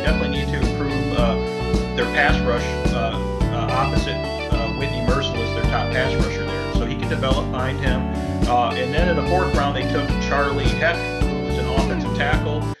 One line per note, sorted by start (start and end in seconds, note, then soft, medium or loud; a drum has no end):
0.07 0.31 D2 medium
0.07 0.61 D3 medium
0.07 0.62 F#3 medium
0.07 0.63 A3 medium
0.07 0.64 C#4 medium
0.07 0.60 F#4 medium
0.07 0.59 A4 medium
0.07 0.34 B4 medium
0.07 kick loud
0.07 closed hi-hat medium
0.34 0.59 C#2 medium
0.34 0.42 A4 medium
0.34 open hi-hat medium
0.62 0.86 A1 loud
0.62 0.90 D3 medium
0.62 0.91 F#3 medium
0.62 0.90 A3 medium
0.62 0.88 C#4 medium
0.62 0.90 D4 medium
0.62 0.89 F#4 medium
0.62 0.89 A4 medium
0.62 kick loud
0.62 snare loud
0.62 closed hi-hat medium
0.89 1.14 A1 medium
0.89 1.17 F#3 soft
0.89 1.18 A3 soft
0.89 1.18 C#4 medium
0.89 1.19 D4 medium
0.89 1.17 F#4 medium
0.89 1.98 A4 medium
0.89 open hi-hat medium
1.17 1.42 B1 loud
1.17 1.72 B2 medium
1.17 1.72 F#3 medium
1.17 1.74 A3 medium
1.17 1.75 D4 medium
1.17 1.58 F#4 medium
1.17 1.57 A4 medium
1.17 kick medium
1.17 closed hi-hat medium
1.46 open hi-hat medium
1.60 2.26 B1 medium
1.60 1.99 F#4 medium
1.60 1.99 A4 medium
1.73 2.01 B2 medium
1.73 2.02 F#3 medium
1.73 2.01 A3 medium
1.73 2.00 D4 medium
1.73 kick loud
1.73 snare medium
1.73 closed hi-hat medium
2.00 2.29 F#3 soft
2.00 2.29 A3 soft
2.00 2.29 D4 soft
2.00 2.29 D4 medium
2.00 2.28 F#4 medium
2.00 3.08 B4 medium
2.00 open hi-hat medium
2.29 2.53 C#2 medium
2.29 2.83 B2 medium
2.29 2.84 F#3 medium
2.29 2.86 A3 medium
2.29 2.58 D4 medium
2.29 2.87 D4 medium
2.29 2.57 F#4 medium
2.29 kick medium
2.29 closed hi-hat medium
2.57 2.81 D2 medium
2.57 2.83 F#4 soft
2.57 2.85 A4 medium
2.57 open hi-hat medium
2.84 3.09 C#2 medium
2.84 3.13 B2 medium
2.84 3.13 F#3 medium
2.84 3.12 A3 medium
2.84 3.13 D4 medium
2.84 3.10 D4 medium
2.84 3.13 F#4 medium
2.84 kick loud
2.84 snare loud
2.84 closed hi-hat medium
3.12 3.37 B1 medium
3.12 3.41 F#3 soft
3.12 3.41 A3 soft
3.12 3.40 D4 medium
3.12 3.41 G4 medium
3.12 3.40 B4 medium
3.12 open hi-hat medium
3.40 3.76 A1 loud
3.40 3.96 A2 medium
3.40 3.95 D3 medium
3.40 3.96 G3 medium
3.40 3.97 D4 medium
3.40 3.68 E4 medium
3.40 3.97 E4 medium
3.40 3.68 A4 medium
3.40 kick medium
3.40 closed hi-hat medium
3.68 4.21 E4 medium
3.68 4.21 G4 medium
3.68 3.83 D5 medium
3.68 open hi-hat medium
3.82 4.48 D2 medium
3.82 4.39 E5 loud
3.95 4.24 D3 medium
3.95 4.24 G3 medium
3.95 4.24 D4 medium
3.95 4.22 E4 medium
3.95 kick loud
3.95 snare medium
3.95 closed hi-hat medium
4.23 4.51 G3 soft
4.23 4.52 D4 soft
4.23 4.52 E4 soft
4.23 4.52 F#4 medium
4.23 4.51 A4 medium
4.23 open hi-hat medium
4.40 4.45 D5 medium
4.51 4.76 B1 medium
4.51 5.07 A2 medium
4.51 5.06 D3 medium
4.51 5.07 G3 medium
4.51 5.08 D4 medium
4.51 5.05 E4 medium
4.51 5.08 E4 medium
4.51 5.04 A4 medium
4.51 5.35 E5 medium
4.51 kick loud
4.51 closed hi-hat medium
4.80 5.04 A1 medium
4.80 open hi-hat medium
5.06 5.32 F#1 medium
5.06 5.35 D3 soft
5.06 5.35 G3 medium
5.06 5.35 D4 medium
5.06 5.35 E4 medium
5.06 5.33 E4 medium
5.06 5.34 G4 medium
5.06 kick loud
5.06 snare loud
5.06 closed hi-hat medium
5.35 5.59 F#1 medium
5.35 5.63 G3 soft
5.35 5.64 D4 soft
5.35 5.63 E4 soft
5.35 5.63 E4 medium
5.35 5.63 G4 medium
5.35 5.93 D5 medium
5.35 open hi-hat medium
5.63 5.99 G1 loud
5.63 6.19 G2 medium
5.63 6.17 D3 medium
5.63 6.18 G3 medium
5.63 6.19 A#3 medium
5.63 6.20 D4 medium
5.63 6.03 G4 medium
5.63 6.03 A#4 medium
5.63 kick loud
5.63 closed hi-hat medium
5.91 6.71 A#4 medium
5.91 open hi-hat medium
6.05 6.71 F#1 medium
6.05 6.45 G4 medium
6.05 6.44 A#4 medium
6.18 6.75 D3 soft
6.18 6.74 G3 medium
6.18 6.75 A#3 medium
6.18 6.76 D4 medium
6.18 kick loud
6.18 snare medium
6.18 closed hi-hat medium
6.47 6.75 E4 medium
6.47 6.74 G4 medium
6.47 open hi-hat medium
6.74 6.98 G1 medium
6.74 7.30 G2 medium
6.74 7.29 D3 medium
6.74 7.30 G3 medium
6.74 7.31 A#3 medium
6.74 7.03 D4 medium
6.74 7.32 D4 medium
6.74 7.02 G4 medium
6.74 kick loud
6.74 closed hi-hat medium
7.02 7.26 A1 medium
7.02 7.29 G4 soft
7.02 7.30 A#4 medium
7.02 open hi-hat medium
7.30 7.54 G1 medium
7.30 7.58 D3 medium
7.30 7.59 G3 medium
7.30 7.58 A#3 medium
7.30 7.59 D4 medium
7.30 7.57 D4 medium
7.30 7.57 G4 medium
7.30 kick loud
7.30 snare loud
7.30 closed hi-hat medium
7.58 7.82 F#1 medium
7.58 7.87 G3 soft
7.58 7.87 A#3 medium
7.58 7.86 D4 medium
7.58 7.86 G4 medium
7.58 7.85 A#4 medium
7.58 open hi-hat medium
7.86 8.22 D2 loud
7.86 8.41 D3 medium
7.86 8.42 F#3 medium
7.86 8.43 A3 medium
7.86 8.43 C#4 medium
7.86 8.12 F#4 medium
7.86 8.14 A4 medium
7.86 kick loud
7.86 closed hi-hat medium
8.14 8.67 D4 medium
8.14 8.66 F#4 medium
8.14 open hi-hat medium
8.27 8.94 F#2 medium
8.41 8.97 D3 medium
8.41 8.97 F#3 medium
8.41 8.98 A3 medium
8.41 8.98 C#4 medium
8.41 kick loud
8.41 snare medium
8.41 closed hi-hat medium
8.70 8.97 F#4 medium
8.70 8.96 A4 medium
8.70 9.26 A4 medium
8.70 open hi-hat medium
8.97 9.21 D2 medium
8.97 9.52 D3 medium
8.97 9.53 F#3 medium
8.97 9.54 A3 medium
8.97 9.54 C#4 medium
8.97 9.50 F#4 medium
8.97 9.50 A4 medium
8.97 kick medium
8.97 closed hi-hat medium
9.26 9.50 C#2 medium
9.26 9.55 A4 medium
9.26 open hi-hat medium
9.52 9.77 A1 medium
9.52 9.81 D3 medium
9.52 9.81 F#3 medium
9.52 9.81 A3 medium
9.52 9.79 C#4 medium
9.52 9.81 D4 medium
9.52 9.80 F#4 medium
9.52 9.62 C#5 medium
9.52 kick loud
9.52 snare loud
9.52 closed hi-hat medium
9.80 10.05 A1 medium
9.80 10.08 F#3 soft
9.80 10.09 A3 soft
9.80 10.09 C#4 medium
9.80 10.10 D4 medium
9.80 10.09 F#4 medium
9.80 10.10 D5 medium
9.80 open hi-hat medium
10.09 10.45 B1 loud
10.09 10.63 B2 medium
10.09 10.64 F#3 medium
10.09 10.66 A3 medium
10.09 10.67 D4 medium
10.09 10.49 F#4 medium
10.09 10.49 A4 medium
10.09 10.37 B4 medium
10.09 kick loud
10.09 closed hi-hat medium
10.37 10.64 A4 medium
10.37 open hi-hat medium
10.51 11.21 A1 medium
10.51 10.91 F#4 medium
10.51 10.91 A4 medium
10.64 11.19 B2 soft
10.64 11.20 F#3 medium
10.64 11.21 A3 medium
10.64 11.22 D4 medium
10.64 10.92 B4 medium
10.64 kick loud
10.64 snare medium
10.64 closed hi-hat medium
10.93 11.21 D4 medium
10.93 11.20 F#4 medium
10.93 11.19 B4 medium
10.93 open hi-hat medium
11.20 11.45 B1 medium
11.20 11.75 B2 medium
11.20 11.76 F#3 medium
11.20 11.78 A3 medium
11.20 11.49 D4 medium
11.20 11.79 D4 medium
11.20 11.49 F#4 medium
11.20 12.01 A4 medium
11.20 kick loud
11.20 closed hi-hat medium
11.49 11.72 C#2 medium
11.49 11.76 F#4 medium
11.49 11.77 A4 medium
11.49 open hi-hat medium
11.76 12.01 B1 medium
11.76 12.04 B2 medium
11.76 12.05 F#3 medium
11.76 12.05 A3 medium
11.76 12.05 D4 medium
11.76 12.03 D4 medium
11.76 12.05 F#4 medium
11.76 kick loud
11.76 snare loud
11.76 closed hi-hat medium
12.05 12.28 A1 medium
12.05 12.33 F#3 soft
12.05 12.33 A3 soft
12.05 12.33 D4 medium
12.05 12.33 G4 medium
12.05 12.32 B4 medium
12.05 open hi-hat medium
12.32 12.68 A1 medium
12.32 12.74 A2 medium
12.32 12.74 D3 medium
12.32 12.74 G3 medium
12.32 12.74 D4 medium
12.32 12.61 E4 medium
12.32 12.74 E4 medium
12.32 12.61 A4 loud
12.32 kick loud
12.32 closed hi-hat medium
12.61 12.74 E4 medium
12.61 12.74 G4 medium
12.61 open hi-hat medium